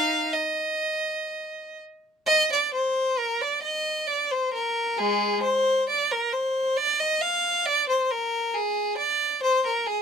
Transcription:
0, 0, Header, 1, 2, 480
1, 0, Start_track
1, 0, Tempo, 969305
1, 1123, Tempo, 916031
1, 1124, Time_signature, 3, 2, 24, 8
1, 1603, Tempo, 899550
1, 3523, Tempo, 875912
1, 5296, End_track
2, 0, Start_track
2, 0, Title_t, "Violin"
2, 0, Program_c, 0, 40
2, 0, Note_on_c, 0, 63, 89
2, 0, Note_on_c, 0, 77, 107
2, 140, Note_off_c, 0, 63, 0
2, 149, Note_off_c, 0, 77, 0
2, 163, Note_on_c, 0, 75, 82
2, 885, Note_off_c, 0, 75, 0
2, 1120, Note_on_c, 0, 75, 121
2, 1235, Note_off_c, 0, 75, 0
2, 1257, Note_on_c, 0, 74, 89
2, 1371, Note_on_c, 0, 72, 82
2, 1372, Note_off_c, 0, 74, 0
2, 1601, Note_off_c, 0, 72, 0
2, 1604, Note_on_c, 0, 70, 87
2, 1723, Note_off_c, 0, 70, 0
2, 1727, Note_on_c, 0, 74, 85
2, 1838, Note_on_c, 0, 75, 92
2, 1843, Note_off_c, 0, 74, 0
2, 2074, Note_off_c, 0, 75, 0
2, 2075, Note_on_c, 0, 74, 82
2, 2199, Note_off_c, 0, 74, 0
2, 2205, Note_on_c, 0, 72, 78
2, 2322, Note_on_c, 0, 70, 87
2, 2325, Note_off_c, 0, 72, 0
2, 2561, Note_off_c, 0, 70, 0
2, 2561, Note_on_c, 0, 56, 75
2, 2562, Note_on_c, 0, 68, 92
2, 2787, Note_off_c, 0, 56, 0
2, 2799, Note_on_c, 0, 72, 92
2, 2805, Note_off_c, 0, 68, 0
2, 3038, Note_off_c, 0, 72, 0
2, 3049, Note_on_c, 0, 74, 87
2, 3165, Note_off_c, 0, 74, 0
2, 3165, Note_on_c, 0, 70, 84
2, 3277, Note_on_c, 0, 72, 86
2, 3285, Note_off_c, 0, 70, 0
2, 3518, Note_on_c, 0, 74, 102
2, 3519, Note_off_c, 0, 72, 0
2, 3639, Note_on_c, 0, 75, 93
2, 3642, Note_off_c, 0, 74, 0
2, 3759, Note_on_c, 0, 77, 98
2, 3763, Note_off_c, 0, 75, 0
2, 4003, Note_on_c, 0, 74, 114
2, 4004, Note_off_c, 0, 77, 0
2, 4125, Note_off_c, 0, 74, 0
2, 4129, Note_on_c, 0, 72, 83
2, 4246, Note_off_c, 0, 72, 0
2, 4250, Note_on_c, 0, 70, 88
2, 4487, Note_off_c, 0, 70, 0
2, 4489, Note_on_c, 0, 68, 85
2, 4725, Note_off_c, 0, 68, 0
2, 4726, Note_on_c, 0, 74, 92
2, 4958, Note_off_c, 0, 74, 0
2, 4973, Note_on_c, 0, 72, 97
2, 5085, Note_off_c, 0, 72, 0
2, 5100, Note_on_c, 0, 70, 82
2, 5209, Note_off_c, 0, 70, 0
2, 5211, Note_on_c, 0, 68, 83
2, 5296, Note_off_c, 0, 68, 0
2, 5296, End_track
0, 0, End_of_file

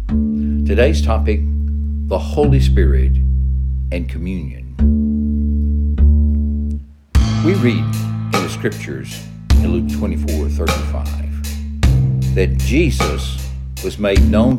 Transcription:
0, 0, Header, 1, 3, 480
1, 0, Start_track
1, 0, Tempo, 784314
1, 56, Time_signature, 6, 3, 24, 8
1, 5336, Tempo, 778210
1, 8912, End_track
2, 0, Start_track
2, 0, Title_t, "Upright bass"
2, 0, Program_c, 0, 32
2, 54, Note_on_c, 0, 38, 77
2, 1461, Note_off_c, 0, 38, 0
2, 1488, Note_on_c, 0, 36, 78
2, 2905, Note_off_c, 0, 36, 0
2, 2929, Note_on_c, 0, 38, 74
2, 3630, Note_off_c, 0, 38, 0
2, 3658, Note_on_c, 0, 38, 72
2, 4115, Note_off_c, 0, 38, 0
2, 4376, Note_on_c, 0, 33, 75
2, 5794, Note_off_c, 0, 33, 0
2, 5819, Note_on_c, 0, 38, 74
2, 7233, Note_off_c, 0, 38, 0
2, 7257, Note_on_c, 0, 36, 79
2, 8673, Note_off_c, 0, 36, 0
2, 8693, Note_on_c, 0, 38, 78
2, 8912, Note_off_c, 0, 38, 0
2, 8912, End_track
3, 0, Start_track
3, 0, Title_t, "Drums"
3, 4374, Note_on_c, 9, 49, 73
3, 4376, Note_on_c, 9, 36, 83
3, 4435, Note_off_c, 9, 49, 0
3, 4437, Note_off_c, 9, 36, 0
3, 4616, Note_on_c, 9, 42, 40
3, 4677, Note_off_c, 9, 42, 0
3, 4854, Note_on_c, 9, 42, 64
3, 4915, Note_off_c, 9, 42, 0
3, 5096, Note_on_c, 9, 42, 64
3, 5105, Note_on_c, 9, 37, 97
3, 5157, Note_off_c, 9, 42, 0
3, 5167, Note_off_c, 9, 37, 0
3, 5336, Note_on_c, 9, 42, 43
3, 5398, Note_off_c, 9, 42, 0
3, 5578, Note_on_c, 9, 42, 62
3, 5640, Note_off_c, 9, 42, 0
3, 5819, Note_on_c, 9, 36, 87
3, 5819, Note_on_c, 9, 42, 76
3, 5881, Note_off_c, 9, 36, 0
3, 5881, Note_off_c, 9, 42, 0
3, 6060, Note_on_c, 9, 42, 41
3, 6121, Note_off_c, 9, 42, 0
3, 6300, Note_on_c, 9, 42, 66
3, 6362, Note_off_c, 9, 42, 0
3, 6539, Note_on_c, 9, 42, 66
3, 6549, Note_on_c, 9, 37, 97
3, 6601, Note_off_c, 9, 42, 0
3, 6610, Note_off_c, 9, 37, 0
3, 6777, Note_on_c, 9, 42, 43
3, 6839, Note_off_c, 9, 42, 0
3, 7015, Note_on_c, 9, 42, 66
3, 7077, Note_off_c, 9, 42, 0
3, 7255, Note_on_c, 9, 42, 75
3, 7256, Note_on_c, 9, 36, 82
3, 7317, Note_off_c, 9, 42, 0
3, 7318, Note_off_c, 9, 36, 0
3, 7496, Note_on_c, 9, 42, 44
3, 7557, Note_off_c, 9, 42, 0
3, 7727, Note_on_c, 9, 42, 70
3, 7788, Note_off_c, 9, 42, 0
3, 7970, Note_on_c, 9, 42, 65
3, 7979, Note_on_c, 9, 37, 91
3, 8031, Note_off_c, 9, 42, 0
3, 8041, Note_off_c, 9, 37, 0
3, 8212, Note_on_c, 9, 42, 47
3, 8273, Note_off_c, 9, 42, 0
3, 8450, Note_on_c, 9, 42, 62
3, 8512, Note_off_c, 9, 42, 0
3, 8689, Note_on_c, 9, 42, 73
3, 8694, Note_on_c, 9, 36, 84
3, 8751, Note_off_c, 9, 42, 0
3, 8756, Note_off_c, 9, 36, 0
3, 8912, End_track
0, 0, End_of_file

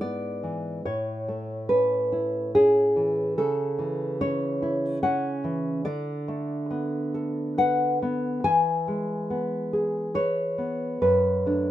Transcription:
0, 0, Header, 1, 2, 480
1, 0, Start_track
1, 0, Key_signature, 3, "major"
1, 0, Tempo, 837989
1, 488, Time_signature, 3, 2, 24, 8
1, 3841, Tempo, 864553
1, 6615, End_track
2, 0, Start_track
2, 0, Title_t, "Nylon-string guitar"
2, 0, Program_c, 0, 24
2, 0, Note_on_c, 0, 44, 42
2, 0, Note_on_c, 0, 64, 37
2, 6, Note_on_c, 0, 74, 76
2, 8, Note_on_c, 0, 59, 42
2, 249, Note_on_c, 0, 52, 38
2, 469, Note_off_c, 0, 44, 0
2, 471, Note_off_c, 0, 74, 0
2, 488, Note_off_c, 0, 52, 0
2, 490, Note_on_c, 0, 73, 58
2, 491, Note_off_c, 0, 64, 0
2, 491, Note_on_c, 0, 45, 50
2, 492, Note_off_c, 0, 59, 0
2, 736, Note_on_c, 0, 57, 39
2, 947, Note_off_c, 0, 73, 0
2, 968, Note_on_c, 0, 71, 70
2, 971, Note_on_c, 0, 61, 38
2, 1217, Note_on_c, 0, 64, 46
2, 1433, Note_off_c, 0, 71, 0
2, 1455, Note_off_c, 0, 57, 0
2, 1455, Note_off_c, 0, 61, 0
2, 1460, Note_on_c, 0, 68, 77
2, 1461, Note_on_c, 0, 61, 48
2, 1697, Note_on_c, 0, 52, 41
2, 1913, Note_off_c, 0, 45, 0
2, 1920, Note_off_c, 0, 68, 0
2, 1935, Note_on_c, 0, 69, 62
2, 1936, Note_off_c, 0, 52, 0
2, 1939, Note_off_c, 0, 64, 0
2, 1939, Note_on_c, 0, 49, 48
2, 1940, Note_off_c, 0, 61, 0
2, 2169, Note_on_c, 0, 52, 42
2, 2392, Note_off_c, 0, 69, 0
2, 2411, Note_on_c, 0, 61, 45
2, 2411, Note_on_c, 0, 73, 76
2, 2649, Note_on_c, 0, 64, 50
2, 2859, Note_off_c, 0, 73, 0
2, 2874, Note_off_c, 0, 61, 0
2, 2876, Note_off_c, 0, 52, 0
2, 2880, Note_on_c, 0, 61, 48
2, 2880, Note_on_c, 0, 78, 80
2, 3107, Note_off_c, 0, 78, 0
2, 3117, Note_on_c, 0, 52, 46
2, 3336, Note_off_c, 0, 49, 0
2, 3348, Note_off_c, 0, 64, 0
2, 3350, Note_off_c, 0, 61, 0
2, 3350, Note_on_c, 0, 74, 82
2, 3353, Note_on_c, 0, 50, 55
2, 3358, Note_off_c, 0, 52, 0
2, 3599, Note_on_c, 0, 57, 43
2, 3841, Note_on_c, 0, 59, 45
2, 4084, Note_on_c, 0, 69, 47
2, 4300, Note_off_c, 0, 74, 0
2, 4325, Note_off_c, 0, 57, 0
2, 4325, Note_on_c, 0, 71, 50
2, 4328, Note_on_c, 0, 78, 88
2, 4567, Note_off_c, 0, 59, 0
2, 4573, Note_on_c, 0, 59, 46
2, 4780, Note_off_c, 0, 50, 0
2, 4787, Note_off_c, 0, 78, 0
2, 4804, Note_off_c, 0, 71, 0
2, 4805, Note_on_c, 0, 52, 53
2, 4805, Note_on_c, 0, 80, 92
2, 4806, Note_off_c, 0, 69, 0
2, 4807, Note_off_c, 0, 59, 0
2, 5047, Note_on_c, 0, 56, 40
2, 5283, Note_on_c, 0, 59, 44
2, 5521, Note_on_c, 0, 68, 46
2, 5734, Note_off_c, 0, 80, 0
2, 5748, Note_off_c, 0, 59, 0
2, 5750, Note_on_c, 0, 71, 48
2, 5754, Note_on_c, 0, 73, 80
2, 5758, Note_off_c, 0, 56, 0
2, 5993, Note_on_c, 0, 59, 38
2, 6217, Note_off_c, 0, 52, 0
2, 6217, Note_off_c, 0, 73, 0
2, 6228, Note_off_c, 0, 71, 0
2, 6234, Note_on_c, 0, 42, 52
2, 6235, Note_on_c, 0, 71, 59
2, 6236, Note_off_c, 0, 59, 0
2, 6240, Note_off_c, 0, 68, 0
2, 6480, Note_on_c, 0, 57, 33
2, 6484, Note_on_c, 0, 62, 39
2, 6615, Note_off_c, 0, 42, 0
2, 6615, Note_off_c, 0, 57, 0
2, 6615, Note_off_c, 0, 62, 0
2, 6615, Note_off_c, 0, 71, 0
2, 6615, End_track
0, 0, End_of_file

